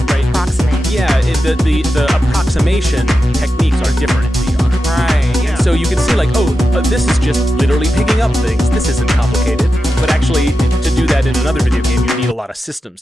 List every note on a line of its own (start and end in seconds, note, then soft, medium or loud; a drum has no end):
0.00 12.31 B3 medium
0.00 12.31 F#4 medium
0.00 12.31 C#6 medium
0.09 kick loud
0.09 snare loud
0.09 clap loud
0.09 closed hi-hat medium
0.09 ride medium
0.09 cabasa soft
0.22 0.32 B2 loud
0.22 ride soft
0.22 cabasa soft
0.34 0.56 B1 loud
0.34 0.39 D3 medium
0.34 open hi-hat loud
0.34 ride medium
0.34 high conga medium
0.34 cabasa medium
0.47 kick medium
0.47 open hi-hat medium
0.47 ride soft
0.47 cabasa soft
0.59 0.66 B2 medium
0.59 kick loud
0.59 closed hi-hat medium
0.59 ride medium
0.59 cabasa soft
0.72 0.76 F#3 medium
0.72 snare medium
0.72 clap soft
0.72 high conga medium
0.72 cabasa soft
0.84 0.95 B1 loud
0.84 0.89 E3 medium
0.84 open hi-hat loud
0.84 ride medium
0.84 cabasa medium
0.97 1.18 B1 medium
0.97 1.01 B2 loud
0.97 snare soft
0.97 closed hi-hat medium
0.97 cabasa soft
1.09 kick loud
1.09 snare loud
1.09 clap loud
1.09 closed hi-hat medium
1.09 ride medium
1.09 high conga medium
1.09 cabasa soft
1.22 1.32 B2 loud
1.22 open hi-hat medium
1.22 cabasa soft
1.34 1.56 B1 medium
1.34 1.39 D3 medium
1.34 cross-stick medium
1.34 open hi-hat loud
1.34 ride medium
1.34 cabasa medium
1.47 closed hi-hat medium
1.47 high conga medium
1.47 cabasa soft
1.59 1.66 B2 medium
1.59 kick loud
1.59 closed hi-hat medium
1.59 ride medium
1.59 cabasa soft
1.72 1.76 F#3 medium
1.72 cabasa soft
1.84 2.06 B1 loud
1.84 1.89 E3 medium
1.84 open hi-hat loud
1.84 ride medium
1.84 high conga medium
1.84 cabasa medium
1.97 2.01 B2 loud
1.97 cross-stick medium
1.97 closed hi-hat medium
1.97 cabasa soft
2.09 kick loud
2.09 snare loud
2.09 clap loud
2.09 closed hi-hat medium
2.09 ride medium
2.09 cabasa soft
2.22 2.32 B2 loud
2.22 ride soft
2.22 high conga medium
2.22 cabasa soft
2.34 2.56 B1 loud
2.34 2.39 D3 medium
2.34 open hi-hat loud
2.34 ride medium
2.34 cabasa medium
2.47 kick medium
2.47 snare soft
2.47 closed hi-hat soft
2.47 cabasa soft
2.59 2.66 B2 medium
2.59 kick loud
2.59 closed hi-hat medium
2.59 ride medium
2.59 high conga medium
2.59 cabasa soft
2.72 2.76 F#3 medium
2.72 cabasa soft
2.84 2.95 B1 loud
2.84 2.89 E3 medium
2.84 open hi-hat loud
2.84 ride medium
2.84 cabasa medium
2.97 3.18 B1 medium
2.97 3.01 B2 loud
2.97 closed hi-hat medium
2.97 high conga medium
2.97 cabasa soft
3.09 kick loud
3.09 snare loud
3.09 clap loud
3.09 closed hi-hat medium
3.09 ride medium
3.09 cabasa soft
3.22 3.32 B2 loud
3.22 closed hi-hat soft
3.22 cabasa soft
3.34 3.56 B1 medium
3.34 3.39 D3 medium
3.34 open hi-hat loud
3.34 ride medium
3.34 high conga medium
3.34 cabasa medium
3.47 closed hi-hat soft
3.47 cabasa soft
3.59 3.66 B2 medium
3.59 kick loud
3.59 closed hi-hat medium
3.59 ride medium
3.59 cabasa soft
3.72 3.86 F#3 medium
3.72 clap soft
3.72 high conga medium
3.72 cabasa soft
3.84 4.06 B1 loud
3.84 3.91 B2 medium
3.84 open hi-hat loud
3.84 ride medium
3.84 cabasa medium
3.97 cross-stick medium
3.97 closed hi-hat medium
3.97 ride soft
3.97 cabasa soft
4.09 4.16 B2 medium
4.09 kick loud
4.09 snare loud
4.09 clap loud
4.09 closed hi-hat medium
4.09 ride medium
4.09 high conga medium
4.09 cabasa soft
4.22 4.26 B2 medium
4.22 ride soft
4.22 cabasa soft
4.34 4.56 F#1 loud
4.34 4.41 B2 medium
4.34 open hi-hat loud
4.34 ride medium
4.34 cabasa medium
4.47 kick medium
4.47 open hi-hat medium
4.47 ride soft
4.47 high conga medium
4.47 cabasa soft
4.59 4.66 B2 medium
4.59 12.31 B3 medium
4.59 12.31 F#4 medium
4.59 12.31 D5 medium
4.59 kick loud
4.59 closed hi-hat medium
4.59 ride medium
4.59 high conga medium
4.59 cabasa soft
4.72 4.76 F#3 medium
4.72 snare medium
4.72 clap soft
4.72 cabasa soft
4.84 4.95 B1 loud
4.84 4.89 E3 medium
4.84 open hi-hat loud
4.84 ride medium
4.84 cabasa medium
4.97 5.18 B1 medium
4.97 5.01 B2 loud
4.97 snare soft
4.97 closed hi-hat medium
4.97 high conga medium
4.97 cabasa soft
5.09 kick loud
5.09 snare loud
5.09 clap loud
5.09 closed hi-hat medium
5.09 ride medium
5.09 cabasa soft
5.22 5.32 B2 loud
5.22 open hi-hat medium
5.22 cabasa soft
5.34 5.56 B1 medium
5.34 5.41 B3 medium
5.34 cross-stick medium
5.34 open hi-hat loud
5.34 ride medium
5.34 high conga medium
5.34 cabasa medium
5.47 closed hi-hat medium
5.47 cabasa soft
5.59 5.66 B2 medium
5.59 kick loud
5.59 closed hi-hat medium
5.59 ride medium
5.59 cabasa soft
5.72 5.76 F#3 medium
5.72 high conga medium
5.72 cabasa soft
5.84 6.06 B1 medium
5.84 5.89 E3 medium
5.84 open hi-hat loud
5.84 ride medium
5.84 cabasa medium
5.97 6.01 B2 loud
5.97 6.05 D4 medium
5.97 cross-stick medium
5.97 snare medium
5.97 closed hi-hat medium
5.97 cabasa soft
6.09 6.18 D4 medium
6.09 kick loud
6.09 clap loud
6.09 closed hi-hat medium
6.09 ride medium
6.09 high conga medium
6.09 cabasa soft
6.22 6.32 B2 loud
6.22 snare soft
6.22 cabasa soft
6.34 6.56 B1 loud
6.34 6.41 B3 medium
6.34 open hi-hat loud
6.34 ride medium
6.34 cabasa medium
6.47 kick medium
6.47 snare medium
6.47 closed hi-hat medium
6.47 high conga medium
6.47 cabasa soft
6.59 6.66 B2 medium
6.59 kick loud
6.59 closed hi-hat medium
6.59 ride medium
6.59 cabasa soft
6.72 6.76 F#3 medium
6.72 cabasa soft
6.84 6.95 B1 loud
6.84 6.89 E3 medium
6.84 open hi-hat loud
6.84 ride medium
6.84 high conga medium
6.84 cabasa medium
6.97 7.18 B1 medium
6.97 7.01 B2 loud
6.97 closed hi-hat medium
6.97 cabasa soft
7.09 kick loud
7.09 snare loud
7.09 clap loud
7.09 closed hi-hat medium
7.09 ride medium
7.09 cabasa soft
7.22 7.32 B2 loud
7.22 closed hi-hat soft
7.22 high conga medium
7.22 cabasa soft
7.34 7.56 B1 medium
7.34 7.41 B3 medium
7.34 open hi-hat loud
7.34 ride medium
7.34 cabasa medium
7.47 closed hi-hat medium
7.47 cabasa soft
7.59 7.66 B2 medium
7.59 kick loud
7.59 closed hi-hat medium
7.59 ride medium
7.59 high conga medium
7.59 cabasa soft
7.72 7.76 F#3 medium
7.72 clap soft
7.72 cabasa soft
7.84 8.06 B1 medium
7.84 7.89 E3 medium
7.84 open hi-hat loud
7.84 ride medium
7.84 cabasa medium
7.97 8.01 B2 loud
7.97 cross-stick medium
7.97 closed hi-hat medium
7.97 ride soft
7.97 high conga medium
7.97 cabasa soft
8.09 kick loud
8.09 snare loud
8.09 clap loud
8.09 closed hi-hat medium
8.09 ride medium
8.09 cabasa soft
8.22 8.32 B2 loud
8.22 ride soft
8.22 cabasa soft
8.34 8.56 B1 loud
8.34 8.41 B3 medium
8.34 open hi-hat loud
8.34 ride medium
8.34 high conga medium
8.34 cabasa medium
8.47 kick medium
8.47 open hi-hat medium
8.47 ride soft
8.47 cabasa soft
8.59 8.66 B2 medium
8.59 kick loud
8.59 closed hi-hat medium
8.59 ride medium
8.59 cabasa soft
8.72 8.76 F#3 medium
8.72 snare medium
8.72 clap soft
8.72 high conga medium
8.72 cabasa soft
8.84 8.95 B1 loud
8.84 8.89 E3 medium
8.84 open hi-hat loud
8.84 ride medium
8.84 cabasa medium
8.97 9.18 B1 medium
8.97 9.01 B2 loud
8.97 closed hi-hat medium
8.97 cabasa soft
9.09 kick loud
9.09 snare loud
9.09 clap loud
9.09 closed hi-hat medium
9.09 ride medium
9.09 high conga medium
9.09 cabasa soft
9.22 9.32 B2 loud
9.22 open hi-hat medium
9.22 cabasa soft
9.34 9.56 B1 medium
9.34 9.42 B3 medium
9.34 cross-stick medium
9.34 open hi-hat loud
9.34 ride medium
9.34 cabasa medium
9.47 closed hi-hat medium
9.47 high conga medium
9.47 cabasa soft
9.59 9.66 B2 medium
9.59 kick loud
9.59 closed hi-hat medium
9.59 ride medium
9.59 cabasa soft
9.72 9.76 F#3 medium
9.72 cabasa soft
9.84 10.06 B1 loud
9.84 9.89 E3 medium
9.84 snare medium
9.84 open hi-hat loud
9.84 ride medium
9.84 high conga medium
9.84 cabasa medium
9.90 snare medium
9.90 ride medium
9.97 10.01 B2 loud
9.97 cross-stick medium
9.97 snare medium
9.97 closed hi-hat medium
9.97 ride medium
9.97 cabasa soft
10.03 snare loud
10.03 ride medium
10.09 kick loud
10.09 snare loud
10.09 clap loud
10.09 closed hi-hat medium
10.09 ride medium
10.09 cabasa soft
10.22 10.32 B2 loud
10.22 ride soft
10.22 high conga medium
10.22 cabasa soft
10.34 10.56 B1 loud
10.34 10.41 B3 medium
10.34 snare loud
10.34 open hi-hat loud
10.34 ride medium
10.34 cabasa medium
10.47 kick medium
10.47 snare loud
10.47 closed hi-hat medium
10.47 ride medium
10.47 cabasa soft
10.59 10.66 B2 medium
10.59 kick loud
10.59 snare loud
10.59 closed hi-hat medium
10.59 ride medium
10.59 high conga medium
10.59 cabasa soft
10.71 10.76 F#3 medium
10.71 snare loud
10.71 closed hi-hat soft
10.71 ride medium
10.71 cabasa soft
10.84 10.95 B1 loud
10.84 10.89 E3 medium
10.84 open hi-hat loud
10.84 ride medium
10.84 cabasa medium
10.97 11.18 B1 medium
10.97 11.01 B2 loud
10.97 closed hi-hat medium
10.97 high conga medium
10.97 cabasa soft
11.09 kick loud
11.09 snare loud
11.09 clap loud
11.09 closed hi-hat medium
11.09 ride medium
11.09 cabasa soft
11.22 11.32 B2 loud
11.22 closed hi-hat soft
11.22 cabasa soft
11.34 11.56 B1 medium
11.34 11.41 B3 medium
11.34 cross-stick medium
11.34 open hi-hat loud
11.34 ride medium
11.34 high conga medium
11.34 cabasa medium
11.47 closed hi-hat medium
11.47 cabasa soft
11.59 11.66 B2 medium
11.59 kick loud
11.59 closed hi-hat medium
11.59 ride medium
11.59 cabasa soft
11.72 11.76 F#3 medium
11.72 clap soft
11.72 closed hi-hat soft
11.72 high conga medium
11.72 cabasa soft
11.84 12.06 B1 medium
11.84 11.89 E3 medium
11.84 snare loud
11.84 open hi-hat loud
11.84 ride medium
11.84 cabasa medium
11.97 12.01 B2 loud
11.97 cross-stick medium
11.97 closed hi-hat medium
11.97 cabasa soft
12.09 snare loud
12.09 clap loud
12.09 closed hi-hat medium
12.09 ride medium
12.09 high conga medium
12.09 cabasa soft
12.22 12.31 B2 loud
12.22 snare loud
12.22 closed hi-hat soft
12.22 ride medium
12.22 cabasa soft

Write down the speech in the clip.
right. Approximate. Yeah, it, the the the approximation techniques are different in VR. Right. Yeah. And so you could see like, oh, uh, this is just literally picking up things. This isn't complicated. Mhm. But actually, to do that in another video game, you'd need a lot of systems